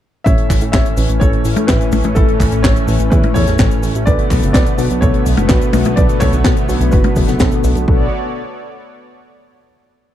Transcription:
0.24 A1 A2 E3 A3 C#4 E4 A4 C#5 E5, kick, closed hi-hat, cabasa
0.38 closed hi-hat
0.50 A1, kick, clap, open hi-hat, cabasa
0.61 A2, closed hi-hat, cabasa
0.72 A1 C#5 E5, kick, snare, clap, closed hi-hat, cabasa
0.85 closed hi-hat, cabasa
0.97 A1 A2 A3 C#4 E4 B4, open hi-hat, cabasa
1.09 A1, closed hi-hat, cabasa
1.20 A1 A4 C#5, kick, closed hi-hat, cabasa
1.33 closed hi-hat
1.45 A1, open hi-hat, cabasa
1.56 A2, closed hi-hat, high tom, cabasa
1.67 A1 E4 B4, kick, snare, clap, closed hi-hat, cabasa
1.81 closed hi-hat, cabasa
1.92 A1, open hi-hat, high tom, cabasa
2.04 A1, closed hi-hat, high tom, cabasa
2.15 A1 A2 A3 C#4 E4 A4, kick, closed hi-hat, cabasa
2.28 closed hi-hat
2.40 A1, kick, clap, open hi-hat, cabasa
2.52 A1, closed hi-hat, cabasa
2.63 A1 A4 C#5, kick, snare, clap, closed hi-hat, cabasa
2.76 closed hi-hat, cabasa
2.88 A1 A2 A3 C#4 E4 B4, open hi-hat, cabasa
2.99 A1, closed hi-hat, cabasa
3.10 E2 E4 B4, kick, closed hi-hat, cabasa
3.23 closed hi-hat, high tom
3.34 E2 A4 C#5, kick, open hi-hat, cabasa
3.47 E2, snare, closed hi-hat, cabasa
3.58 A1, kick, snare, clap, closed hi-hat, cabasa
3.71 closed hi-hat, cabasa
3.83 A1, open hi-hat, cabasa
3.95 A1, closed hi-hat, cabasa
4.06 B1 B2 D3 A3 B3 D4 F#4 A4 B4 D5, kick, closed hi-hat, cabasa
4.19 closed hi-hat
4.30 B1, kick, clap, open hi-hat, cabasa
4.43 F#1, closed hi-hat, cabasa
4.53 B1 B4 D5, kick, snare, clap, closed hi-hat, cabasa
4.66 closed hi-hat, cabasa
4.78 B1 B2 B3 D4 F#4 B4, open hi-hat, cabasa
4.90 B1, closed hi-hat, cabasa
5.01 B1 A4 C#5, kick, closed hi-hat, cabasa
5.14 closed hi-hat
5.26 B1, open hi-hat, cabasa
5.37 F#1, closed hi-hat, high tom, cabasa
5.48 B1 F#4 B4, kick, snare, clap, closed hi-hat, cabasa
5.61 closed hi-hat, cabasa
5.73 B1, open hi-hat, high tom, cabasa
5.85 B1, closed hi-hat, high tom, cabasa
5.96 B1 B2 B3 D4 F#4 A4 B4 D5, kick, closed hi-hat, cabasa
6.09 closed hi-hat, cabasa
6.20 B1 A4 C#5, kick, clap, open hi-hat, high tom, cabasa
6.33 B1, closed hi-hat, cabasa
6.44 B1, kick, snare, clap, closed hi-hat, cabasa
6.56 closed hi-hat, cabasa
6.69 B1 B2 B3 D4 F#4 B4, open hi-hat, cabasa
6.81 B1, closed hi-hat, cabasa
6.91 F#1 F#4 B4, kick, closed hi-hat, cabasa
7.04 closed hi-hat, high tom
7.16 F#1, kick, open hi-hat, cabasa
7.28 F#1 B2 B3 D4 F#4 A4, snare, closed hi-hat, cabasa
7.39 B1 B2 B3 D4 F#4 A4, kick, snare, clap, closed hi-hat, cabasa
7.51 closed hi-hat, cabasa
7.64 B1, open hi-hat, cabasa
7.75 B1, closed hi-hat, cabasa
7.88 B1 B3 D4 F#4 A4 C#5 D5, kick

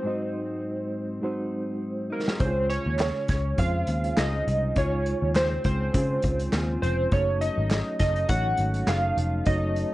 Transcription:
Already playing: G#3 D#4 F#4 C5
0.03 G#2 F#3 G#3 D#4 F#4 D#5
0.07 C4 D#4
1.22 G#2 F#3 G#3 C4 D#4 F#4 C5
2.10 C4 D#4 A#4
2.14 F#3
2.28 snare
2.39 C#2 C#3 G#3 C#4 D#4 C5 C#5, kick, closed hi-hat
2.43 F4 G#4
2.48 F4
2.70 C#5, closed hi-hat
2.86 D#2
2.99 snare, clap, closed hi-hat
3.28 C#2 C#5, kick, snare, closed hi-hat
3.57 F2 C#3 G#3 C4 C#4 F4 C5 F5, kick, closed hi-hat
3.62 G#4
3.87 D#2, closed hi-hat
4.04 closed hi-hat
4.17 C#2 C#3 C4 F4 D#5, snare, clap, closed hi-hat
4.21 G#4
4.47 C2, closed hi-hat
4.75 C#2 C#3 G#3 C#4 D#4 F4 G#4 C#5, kick, closed hi-hat
4.84 F4
5.06 closed hi-hat
5.22 D#2
5.35 C5, snare, clap, closed hi-hat
5.64 C#2 C4 F4 G#4 C5, kick, closed hi-hat
5.93 C#3 G#3 C4 C#4 F4 C5, kick, closed hi-hat
5.97 G#4
6.22 C#2, kick, closed hi-hat
6.40 closed hi-hat
6.52 D#2 C#3 C4 F4, snare, clap, closed hi-hat
6.56 G#4
6.82 F1 C5, closed hi-hat
7.11 F#1 F#3 A3 C#4 D#4 F#4 A4 C#5, kick, closed hi-hat
7.41 D#5, closed hi-hat
7.58 G#1
7.71 snare, clap, closed hi-hat
7.99 F#1 D#4 A4 D#5, kick, snare, closed hi-hat
8.03 C#4
8.16 closed hi-hat
8.28 A1 F#3 A3 C#4 D#4 F#4 C#5 F#5, kick, closed hi-hat
8.32 A4
8.58 G#1, closed hi-hat
8.74 closed hi-hat
8.87 F#1 F#3 C#4 D#4 F5, snare, clap, closed hi-hat
8.91 A4
9.18 F1, closed hi-hat
9.46 F#1 F#3 A3 C#4 D#4 F#4 A4 C#5 D#5, kick, closed hi-hat
9.76 closed hi-hat

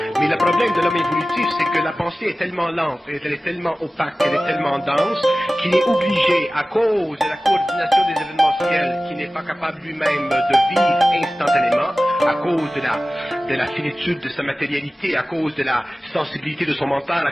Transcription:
Already playing: A2 A4
0.15 G4
0.40 F4
0.47 F4
0.53 F4
0.60 F4
0.67 F4
0.75 F4
0.82 F4
0.90 F4
0.98 F4
1.04 F4
1.12 F4
1.21 F4
1.29 F4
1.37 F4
1.43 F4
1.51 F4
1.60 F4
1.66 F4
1.75 F4
4.20 F3 D5
4.43 F5
4.98 D5
5.23 C5
5.49 D5
5.72 C5
5.81 C5
5.87 C5
5.93 C5
6.01 C5
6.10 C5
6.16 C5
6.24 C5
6.30 C5
7.21 A5
7.46 G5
7.69 F5
7.92 G5
8.16 A5
8.39 G5
8.60 F3 F5
10.06 D5
10.31 F5
10.53 G5
10.76 F3 F5
11.01 G5
11.23 A5
11.47 F5
11.72 D5
11.97 C5
12.20 D3 D5
12.58 A3
12.93 D4
13.31 F4
13.67 A4

